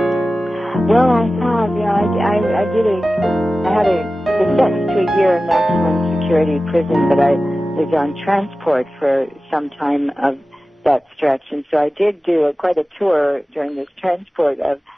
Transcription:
0.00 0.73 A#2 soft
0.00 0.73 F3 soft
0.00 0.75 G#3 soft
0.00 0.76 C#4 medium
0.00 0.71 F4 medium
0.00 0.71 G#4 medium
0.00 0.70 C#5 medium
0.74 1.98 F2 medium
0.74 1.98 F3 medium
0.74 1.98 A3 soft
0.74 1.98 D#4 medium
1.37 1.85 A4 soft
1.67 2.00 F4 soft
1.97 3.21 F#2 medium
1.97 3.22 F#3 soft
1.97 3.22 A#3 soft
2.01 2.41 F4 medium
2.42 3.18 F4 medium
2.42 2.99 C5 medium
3.03 3.20 D#5 medium
3.18 4.43 F2 medium
3.18 4.44 F3 soft
3.22 4.47 A3 soft
3.22 4.42 A4 medium
3.22 4.42 C5 medium
3.22 3.65 F5 medium
3.28 4.48 D#4 medium
3.64 3.82 F#5 medium
3.84 4.23 F5 medium
4.26 5.46 G#4 medium
4.26 4.84 D#5 medium
4.43 5.68 A#2 soft
4.43 5.68 F3 soft
4.43 5.70 G#3 soft
4.49 5.71 C#4 medium
4.88 5.08 F5 medium
5.08 5.51 G#5 medium
5.51 6.71 C5 medium
5.51 6.71 D#5 medium
5.51 6.27 A5 loud
5.69 6.93 F2 medium
5.69 6.91 F3 soft
5.69 6.94 A3 medium
5.74 6.95 D#4 medium
6.89 10.89 A#2 medium
6.89 10.90 F3 medium
6.94 10.92 G#3 medium
6.94 10.87 A#5 medium
7.01 10.94 C#4 medium

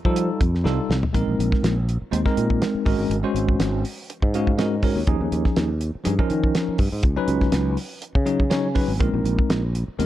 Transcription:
0.05 0.28 F3 medium
0.05 0.41 G3 medium
0.05 0.42 D#4 medium
0.05 0.42 F4 medium
0.05 0.42 A4 medium
0.05 kick medium
0.16 closed hi-hat medium
0.41 0.64 F2 medium
0.41 kick medium
0.41 closed hi-hat medium
0.55 snare soft
0.64 0.78 C2 loud
0.64 0.95 G3 medium
0.64 0.95 D#4 medium
0.64 0.95 F4 medium
0.64 0.96 A4 medium
0.64 snare medium
0.90 1.02 C2 medium
0.90 snare medium
1.03 floor tom medium
1.13 1.27 A#1 medium
1.13 1.74 G#3 medium
1.13 1.74 C4 medium
1.13 1.75 D#4 medium
1.13 1.75 A#4 medium
1.13 kick medium
1.13 closed hi-hat medium
1.28 1.38 A#1 medium
1.39 1.51 A#1 medium
1.39 closed hi-hat medium
1.52 kick medium
1.52 snare soft
1.63 1.99 A#1 medium
1.63 snare medium
1.63 closed hi-hat medium
1.89 closed hi-hat soft
2.02 muted fretless electric bass stroke soft
2.11 2.25 D#2 medium
2.11 2.20 G#3 medium
2.11 2.20 C4 medium
2.11 2.20 D#4 medium
2.11 2.20 C5 medium
2.11 closed hi-hat medium
2.25 2.84 G#3 medium
2.25 2.84 C4 medium
2.25 2.85 D#4 medium
2.25 2.85 A#4 loud
2.25 kick medium
2.25 snare soft
2.37 2.60 A#2 medium
2.37 closed hi-hat medium
2.50 kick medium
2.62 snare loud
2.62 closed hi-hat medium
2.75 muted fretless electric bass stroke soft
2.85 2.98 G#1 medium
2.85 3.16 G#3 medium
2.85 3.16 C#4 medium
2.85 3.16 F#4 medium
2.85 3.16 A#4 medium
2.85 kick medium
2.85 open hi-hat medium
2.99 3.09 G#1 medium
3.10 3.23 G#1 medium
3.10 closed hi-hat medium
3.23 3.82 G#3 medium
3.23 3.82 C#4 medium
3.23 3.83 F#4 medium
3.23 3.83 C5 medium
3.35 3.58 G#1 medium
3.35 closed hi-hat medium
3.49 kick medium
3.59 3.83 G#1 medium
3.59 snare loud
3.59 closed hi-hat medium
3.85 open hi-hat medium
4.10 closed hi-hat medium
4.22 4.92 G#2 medium
4.22 kick medium
4.34 4.50 G#3 medium
4.34 4.50 C#4 medium
4.34 4.50 F#4 medium
4.34 4.50 G#4 medium
4.34 4.57 F5 medium
4.34 closed hi-hat medium
4.47 kick medium
4.58 4.74 G#3 medium
4.58 4.74 C#4 medium
4.58 4.74 F#4 medium
4.58 4.74 A#4 medium
4.58 4.81 D#5 medium
4.58 snare medium
4.58 closed hi-hat medium
4.83 4.99 G#3 medium
4.83 4.99 C#4 medium
4.83 4.99 F#4 medium
4.83 4.99 A#4 medium
4.83 5.06 C#5 medium
4.83 kick medium
4.83 open hi-hat medium
4.96 5.06 D#2 medium
5.07 5.20 D#2 medium
5.07 5.68 F3 medium
5.07 5.68 C#4 medium
5.07 5.68 D#4 medium
5.07 5.68 G#4 medium
5.07 kick medium
5.07 closed hi-hat medium
5.21 5.31 D#2 medium
5.32 5.45 D#2 medium
5.32 closed hi-hat medium
5.45 kick medium
5.45 snare soft
5.56 5.92 D#2 medium
5.56 snare loud
5.56 closed hi-hat medium
5.81 closed hi-hat medium
5.95 muted fretless electric bass stroke soft
6.04 6.18 G2 medium
6.04 6.13 F3 medium
6.04 6.13 C#4 medium
6.04 6.13 D#4 medium
6.04 6.13 G#4 medium
6.04 closed hi-hat medium
6.18 6.77 F3 medium
6.18 6.78 C#4 medium
6.18 6.78 D#4 medium
6.18 6.78 A#4 medium
6.18 kick medium
6.30 6.53 D#3 medium
6.30 closed hi-hat medium
6.44 kick medium
6.55 snare loud
6.55 closed hi-hat medium
6.69 muted fretless electric bass stroke soft
6.78 6.92 G2 medium
6.78 kick medium
6.78 open hi-hat medium
6.92 7.03 G#2 medium
7.03 7.16 C#2 medium
7.03 kick loud
7.03 closed hi-hat medium
7.16 7.76 F#3 medium
7.16 7.76 C#4 medium
7.16 7.76 D#4 medium
7.16 7.76 B4 loud
7.28 7.51 C#2 medium
7.28 closed hi-hat medium
7.41 kick medium
7.41 snare soft
7.52 7.76 C#2 medium
7.52 snare loud
7.52 closed hi-hat medium
7.77 open hi-hat medium
8.02 closed hi-hat medium
8.15 8.85 C#3 medium
8.15 kick medium
8.25 8.42 F#3 medium
8.25 8.42 C#4 medium
8.25 8.42 D#4 medium
8.25 8.42 G#4 medium
8.25 closed hi-hat medium
8.40 kick medium
8.50 8.66 F#3 medium
8.50 8.66 C#4 medium
8.50 8.66 D#4 medium
8.50 8.67 C#5 medium
8.50 8.97 G#5 medium
8.50 snare loud
8.50 closed hi-hat medium
8.75 8.91 F#3 medium
8.75 8.91 C#4 medium
8.75 8.91 D#4 medium
8.75 8.91 B4 medium
8.75 kick medium
8.75 open hi-hat medium
8.88 8.99 G#1 medium
8.99 9.13 A#1 medium
8.99 9.60 G#3 medium
8.99 9.60 C4 medium
8.99 9.61 D#4 medium
8.99 9.61 A#4 medium
8.99 kick loud
8.99 closed hi-hat medium
9.14 9.24 A#1 medium
9.24 9.37 A#1 medium
9.24 closed hi-hat soft
9.39 kick medium
9.49 9.85 A#1 medium
9.49 snare loud
9.49 closed hi-hat medium
9.75 closed hi-hat medium
9.88 muted fretless electric bass stroke soft
9.99 10.05 D#2 medium
9.99 10.05 G#3 medium
9.99 10.05 C4 medium
9.99 10.05 D#4 medium
9.99 10.05 A#4 medium
9.99 closed hi-hat medium

